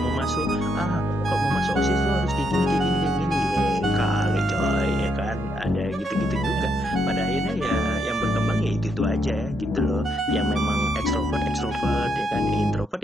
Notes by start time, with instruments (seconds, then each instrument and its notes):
Already playing: grand piano D#1 D#2 D#3 G#3 B3 G#4, double bass D#2, bandoneon B3 D#4 G#4 B5
0.21 bandoneon D#6
0.43 grand piano G#1 G#2 D#3 G#3 B3, double bass G#1, bandoneon B3 D#4 G#4
0.47 grand piano G#4, bandoneon D#6
0.61 bandoneon C#6
1.25 bandoneon G#5
1.49 double bass F#1, grand piano F#2 F#3 G#3 C#4 G#4, bandoneon C#4 F#4 G#4
1.73 double bass C#2, grand piano C#2 C#3 F#3 G#3 C#4, bandoneon C#4 F#4 G#4 F#5
1.77 grand piano G#4
2.28 bandoneon A#5
2.50 double bass F#1, grand piano F#2 F#3 G#3 C#4 G#4, bandoneon C#4 F#4 G#4 A#5
2.66 bandoneon G#5
2.80 bandoneon F#5
3.05 bandoneon F#5
3.31 bandoneon G#5
3.55 double bass C#2, grand piano C#2 C#3 F#3 G#3 C#4 G#4, bandoneon C#4 F#4 G#4
3.80 double bass G#1, grand piano G#1 G#2 F#3 G#3 C#4, bandoneon C#4 F#4 G#4 F#5
3.84 grand piano G#4
4.35 bandoneon F5
4.57 double bass C#2, grand piano C#2 C#3 F3 G#3 C#4, bandoneon C#4 F4 G#4
4.61 grand piano G#4
5.63 double bass F#1, grand piano F#2 F#3 A3 C#4 A4
5.92 bandoneon C#5 D5
5.98 bandoneon C#5
6.04 bandoneon C#5
6.13 double bass C#2, grand piano C#2 C#3 F#3 A3 C#4
6.17 grand piano A4
6.35 bandoneon B5
6.43 bandoneon A5
6.84 bandoneon G#5
6.93 double bass F#1, grand piano F#2 F#3 A3 C#4 A4, bandoneon F#5
7.48 bandoneon C#5
7.61 bandoneon D5
7.70 grand piano D2 D3 F#3 A3 D4 A4, double bass D2
8.21 grand piano A1 A2 F#3 A3 D4, double bass A1
8.25 grand piano A4
8.98 grand piano D2 D3 F#3 A3 D4 A4, double bass D2
9.51 double bass C2
9.58 grand piano B1
9.65 grand piano C2
9.71 grand piano C#2
9.77 double bass D2, grand piano D2 D3 B3 C#4 F#4
10.05 bandoneon F#5
10.18 bandoneon F#5
10.28 double bass D2, grand piano D2 D3 B3 C#4
10.32 grand piano F#4
10.55 bandoneon D6
10.94 bandoneon C#6
11.04 double bass D2, grand piano D2 D3 B3 C#4, bandoneon B5
11.08 grand piano F#4
11.32 bandoneon G#5
11.58 bandoneon F#5
11.71 bandoneon G#5
11.82 double bass C#2, grand piano C#2 C#3 F3 G#3 F4
12.32 grand piano G#1 G#2 C#3 F3 G#3, double bass G#1
12.36 grand piano F4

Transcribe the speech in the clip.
mau masuk, ah, kalau mau masuk osis lo harus kayak gini, kayak gini, kayak gini. Ye, kali coy, ya kan. Ada gitu-gitu juga. Pada akhirnya ya, yang berkembang ya itu itu aja, gitu loh. Yang memang ekstrovert, ekstrovert, ya kan. Yang introvert